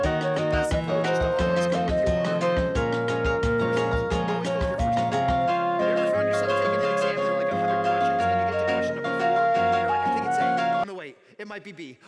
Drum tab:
HH |xxx-x-x-xxx-xxx-|x-x-x-x-x-x-xxx-|----------------|----------------|
SD |-rr-r-r-r-rr-r-r|-rr-r-r-r-rr-r-r|----------------|----------------|
BD |o--oo--oo--oo--o|o--oo--oo--oo--o|----------------|----------------|